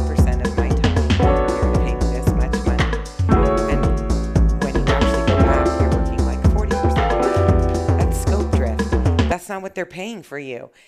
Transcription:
0.00 0.17 D2 loud
0.00 0.91 B3 medium
0.00 0.92 E4 medium
0.00 0.93 F#4 medium
0.00 0.94 G4 medium
0.00 0.95 D5 medium
0.06 shaker medium
0.18 0.55 D2 medium
0.18 kick loud
0.18 low conga medium
0.18 shaker medium
0.32 shaker medium
0.45 cross-stick loud
0.45 open hi-hat medium
0.45 low conga medium
0.45 shaker medium
0.57 0.70 B1 medium
0.57 cross-stick medium
0.57 low bongo medium
0.57 shaker medium
0.71 kick loud
0.71 high bongo medium
0.71 shaker medium
0.84 0.96 E2 medium
0.84 cross-stick loud
0.84 snare medium
0.84 shaker medium
0.97 1.24 D2 loud
0.97 cross-stick medium
0.97 open hi-hat medium
0.97 high bongo medium
0.97 shaker medium
1.10 snare medium
1.10 mid tom medium
1.10 shaker medium
1.20 1.59 B1 loud
1.20 3.26 B3 medium
1.20 1.29 C#4 medium
1.20 3.28 F#4 medium
1.20 kick loud
1.20 low conga medium
1.20 shaker medium
1.26 3.30 D4 medium
1.26 3.29 A4 medium
1.26 3.30 C#5 medium
1.36 shaker medium
1.49 open hi-hat medium
1.49 low bongo medium
1.49 shaker loud
1.62 1.98 B1 loud
1.62 shaker soft
1.75 kick loud
1.75 high bongo medium
1.75 shaker medium
1.88 shaker medium
2.01 2.25 A1 medium
2.01 open hi-hat medium
2.01 shaker medium
2.15 shaker medium
2.27 2.64 B1 loud
2.27 kick loud
2.27 low conga medium
2.27 shaker medium
2.40 shaker medium
2.53 cross-stick loud
2.53 open hi-hat medium
2.53 low conga medium
2.53 shaker medium
2.66 2.78 B1 medium
2.66 low bongo medium
2.66 shaker medium
2.79 kick medium
2.79 clap medium
2.79 high bongo medium
2.79 shaker medium
2.93 cross-stick loud
2.93 shaker medium
3.05 open hi-hat medium
3.05 shaker medium
3.19 mid tom medium
3.19 shaker medium
3.29 3.68 F#1 loud
3.29 5.35 A3 medium
3.29 4.59 E4 medium
3.29 4.60 F#4 medium
3.29 kick loud
3.29 low conga medium
3.29 shaker medium
3.34 4.61 G#4 medium
3.34 3.40 B4 medium
3.43 4.65 C#5 medium
3.43 shaker medium
3.57 open hi-hat medium
3.57 low bongo medium
3.57 shaker medium
3.71 4.07 F#1 loud
3.71 shaker soft
3.83 kick loud
3.83 high bongo medium
3.83 shaker medium
3.97 shaker medium
4.10 4.34 A1 medium
4.10 open hi-hat medium
4.10 shaker medium
4.23 shaker medium
4.36 4.72 A1 loud
4.36 kick loud
4.36 low conga medium
4.36 shaker medium
4.49 shaker medium
4.62 cross-stick loud
4.62 open hi-hat medium
4.62 low conga medium
4.62 shaker medium
4.75 4.87 F#1 medium
4.75 cross-stick medium
4.75 low bongo medium
4.75 shaker medium
4.88 5.02 C#4 medium
4.88 5.01 A4 medium
4.88 kick medium
4.88 clap medium
4.88 high bongo medium
4.88 shaker medium
5.01 5.16 B1 medium
5.01 5.27 E4 medium
5.01 5.27 C#5 medium
5.01 cross-stick loud
5.01 snare medium
5.01 shaker medium
5.14 5.38 A1 loud
5.14 cross-stick medium
5.14 open hi-hat medium
5.14 shaker medium
5.27 5.53 G#4 medium
5.27 5.53 E5 medium
5.27 snare medium
5.27 mid tom loud
5.27 shaker medium
5.37 5.77 D2 loud
5.37 7.18 C4 medium
5.37 6.68 E4 medium
5.37 6.69 F4 medium
5.37 kick loud
5.37 low conga medium
5.37 shaker medium
5.43 6.70 A4 medium
5.43 5.49 C#5 medium
5.51 6.74 D5 medium
5.51 shaker medium
5.66 open hi-hat medium
5.66 low bongo medium
5.66 shaker medium
5.80 6.16 D2 loud
5.80 shaker soft
5.92 kick loud
5.92 high bongo medium
5.92 shaker medium
6.06 shaker medium
6.19 6.43 C2 medium
6.19 open hi-hat medium
6.19 shaker medium
6.32 shaker medium
6.44 6.81 D2 loud
6.44 kick loud
6.44 low conga medium
6.44 shaker medium
6.58 shaker medium
6.71 6.96 B4 medium
6.71 6.96 G5 medium
6.71 cross-stick loud
6.71 open hi-hat soft
6.71 low conga medium
6.71 shaker medium
6.83 6.96 D2 medium
6.83 low bongo medium
6.83 shaker medium
6.97 7.10 A4 medium
6.97 7.10 F5 medium
6.97 kick medium
6.97 clap medium
6.97 high bongo medium
6.97 shaker medium
7.10 7.36 F4 medium
7.10 7.26 D5 medium
7.10 cross-stick loud
7.10 shaker medium
7.20 9.26 B3 medium
7.20 9.27 E4 medium
7.20 9.28 F#4 medium
7.20 open hi-hat medium
7.20 shaker medium
7.26 9.29 G4 medium
7.26 9.30 D5 medium
7.36 mid tom medium
7.36 shaker medium
7.48 7.85 E2 loud
7.48 kick loud
7.48 low conga medium
7.48 shaker medium
7.62 shaker medium
7.75 open hi-hat medium
7.75 low bongo medium
7.75 shaker medium
7.89 8.24 E2 loud
7.89 shaker soft
8.01 kick loud
8.01 high bongo medium
8.01 shaker medium
8.15 shaker medium
8.27 8.51 D2 medium
8.27 open hi-hat medium
8.27 shaker medium
8.40 low bongo medium
8.40 shaker medium
8.53 8.90 D2 loud
8.53 low conga medium
8.53 shaker medium
8.66 shaker medium
8.79 cross-stick loud
8.79 open hi-hat medium
8.79 low conga medium
8.79 shaker medium
8.92 9.05 B1 medium
8.92 cross-stick medium
8.92 low bongo medium
8.92 shaker medium
9.05 9.18 E2 medium
9.05 high bongo medium
9.05 shaker medium
9.19 9.31 D2 medium
9.19 cross-stick loud
9.19 snare medium
9.19 shaker medium

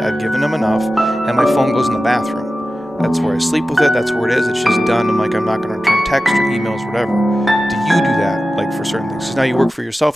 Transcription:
0.00 2.95 D2 soft
0.00 0.95 F#5 medium
0.00 0.98 F#6 medium
0.59 1.87 A2 soft
0.97 1.36 E5 medium
0.97 1.38 E6 medium
1.39 2.95 D3 soft
1.39 2.95 A3 soft
1.39 2.96 C#4 soft
1.39 2.96 F#4 soft
1.39 2.55 D5 medium
1.39 2.59 D6 medium
2.99 6.23 E2 soft
3.77 5.18 B2 soft
3.77 4.63 F#5 medium
3.77 4.67 F#6 medium
4.66 6.23 F#3 soft
4.66 6.24 A3 soft
4.66 6.24 B3 soft
4.66 6.24 E4 soft
4.66 5.84 D6 medium
4.66 5.88 D7 medium
5.87 6.25 C#6 medium
5.87 6.27 C#7 loud
6.26 9.51 C#2 medium
6.26 7.45 B5 medium
6.26 7.48 B6 medium
7.08 8.40 G#2 soft
7.47 7.87 A5 medium
7.47 7.90 A6 medium
7.90 9.52 E3 soft
7.90 9.52 G#3 soft
7.90 9.52 C#4 soft
7.90 9.52 E4 soft
7.90 9.11 G#5 medium
7.90 9.14 G#6 medium
9.54 9.71 A#1 medium

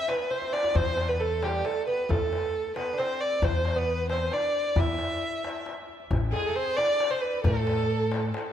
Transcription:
0.00 0.10 E5 loud
0.08 0.30 B3 medium
0.08 0.32 B4 medium
0.08 tombak tek medium
0.31 0.54 C4 medium
0.31 0.54 C5 medium
0.31 tombak tek soft
0.42 tombak ka medium
0.52 0.73 D4 medium
0.52 0.78 D5 medium
0.52 tombak tek medium
0.64 tombak ka medium
0.74 1.61 E2 medium
0.74 1.09 C4 medium
0.74 1.10 C5 medium
0.74 tombak dum medium
0.97 tombak tek medium
1.08 1.20 B3 medium
1.08 1.21 B4 medium
1.20 1.43 A3 medium
1.20 1.45 A4 medium
1.31 tombak ka soft
1.42 1.65 G3 medium
1.42 1.67 G4 medium
1.42 tombak tek medium
1.65 1.87 A3 medium
1.65 1.87 A4 medium
1.65 tombak tek medium
1.87 2.09 B3 medium
1.87 2.12 B4 medium
1.99 tombak ka soft
2.09 2.30 E2 medium
2.09 2.76 A3 medium
2.09 2.76 A4 medium
2.09 tombak dum medium
2.33 tombak tek medium
2.66 tombak ka soft
2.76 2.92 B3 medium
2.76 3.00 B4 medium
2.76 tombak tek medium
2.93 2.99 D4 medium
2.98 3.42 C4 medium
2.98 3.22 C5 medium
2.98 tombak tek medium
3.21 3.45 D5 medium
3.32 tombak ka soft
3.42 4.28 E2 medium
3.42 3.74 C4 medium
3.42 3.79 C5 medium
3.42 tombak dum loud
3.65 tombak tek medium
3.76 4.10 B3 medium
3.76 4.10 B4 medium
3.99 tombak ka soft
4.10 4.33 C4 medium
4.10 4.35 C5 medium
4.10 tombak tek medium
4.32 4.77 D4 medium
4.32 4.81 D5 medium
4.32 tombak tek medium
4.65 tombak ka soft
4.76 4.97 E2 medium
4.76 5.62 E4 medium
4.76 5.67 E5 medium
4.76 tombak dum loud
4.98 tombak tek medium
5.21 tombak ka soft
5.33 tombak ka soft
5.44 tombak tek medium
5.66 tombak tek medium
5.88 tombak ka soft
6.00 tombak ka soft
6.11 6.31 A1 medium
6.11 tombak dum medium
6.32 6.50 G#3 medium
6.32 6.74 G#4 medium
6.32 6.47 G#4 medium
6.32 6.35 A4 medium
6.32 tombak tek medium
6.45 6.55 A3 medium
6.45 6.53 G#4 medium
6.45 6.49 A4 medium
6.51 6.57 A4 medium
6.55 6.78 C4 medium
6.55 6.78 C5 medium
6.67 tombak ka soft
6.76 7.12 D4 medium
6.76 7.10 D5 medium
6.76 7.12 D5 loud
6.76 tombak tek medium
7.00 tombak tek medium
7.09 7.44 C4 medium
7.09 7.21 C5 medium
7.09 7.22 C5 medium
7.21 7.44 B4 medium
7.21 7.43 B4 medium
7.21 tombak ka soft
7.34 tombak ka soft
7.42 8.30 A2 loud
7.42 8.52 A3 medium
7.42 8.50 A4 medium
7.42 8.52 A4 medium
7.42 tombak dum medium
7.67 tombak tek medium
8.01 tombak ka soft
8.12 tombak tek medium
8.34 tombak tek medium

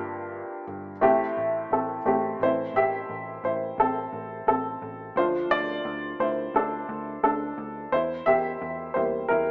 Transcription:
0.00 0.41 G1 medium
0.00 0.64 G2 medium
0.00 0.91 A#3 medium
0.00 0.91 D4 medium
0.00 0.91 F4 medium
0.00 0.92 G4 medium
0.68 1.02 G1 medium
1.01 1.31 A1 medium
1.01 2.02 A2 medium
1.01 1.97 A3 medium
1.01 1.71 C4 medium
1.01 1.98 E4 medium
1.01 1.98 G4 medium
1.37 1.65 A1 medium
1.71 1.99 A1 medium
1.71 2.05 C4 medium
1.71 2.43 A4 medium
2.06 2.34 A1 medium
2.06 2.38 A3 medium
2.06 2.38 C4 medium
2.06 2.38 E4 medium
2.06 2.38 G4 medium
2.40 2.68 A1 medium
2.40 3.41 E3 medium
2.40 3.41 A3 soft
2.40 3.41 C4 medium
2.40 2.74 E4 medium
2.40 2.77 C5 medium
2.74 3.03 A1 medium
2.74 3.41 G4 medium
2.74 3.41 E5 medium
3.09 3.38 A1 medium
3.44 3.72 A1 medium
3.44 3.77 E4 medium
3.44 3.80 C5 medium
3.78 4.07 A1 medium
3.78 4.45 C4 medium
3.78 4.47 A4 medium
4.13 4.41 A1 medium
4.47 4.76 A1 medium
4.47 5.13 C4 medium
4.47 5.19 A4 medium
4.82 5.10 A1 medium
5.16 5.44 D2 medium
5.16 5.63 F3 medium
5.16 5.63 A3 soft
5.16 5.63 D4 medium
5.16 5.50 F4 medium
5.16 5.52 C5 medium
5.51 5.79 D2 medium
5.51 6.17 F4 medium
5.51 6.22 D5 loud
5.85 6.14 D2 loud
6.20 6.48 D2 medium
6.20 6.29 E4 medium
6.20 6.28 C5 medium
6.54 6.83 D2 medium
6.54 7.21 D4 medium
6.54 7.22 A4 medium
6.89 7.17 D2 medium
7.23 7.52 D2 medium
7.23 7.89 D4 medium
7.23 7.89 A4 medium
7.58 7.86 D2 medium
7.92 8.21 E2 loud
7.92 8.25 E4 medium
7.92 8.25 C5 medium
8.26 8.55 E2 medium
8.26 8.92 G4 medium
8.26 8.98 E5 medium
8.62 8.90 E2 medium
8.94 9.24 E2 loud
8.94 9.41 G3 medium
8.94 9.42 A#3 soft
8.94 9.28 E4 medium
8.94 9.31 C5 medium
9.29 9.51 E2 medium
9.29 9.51 E4 medium
9.29 9.51 A#4 medium

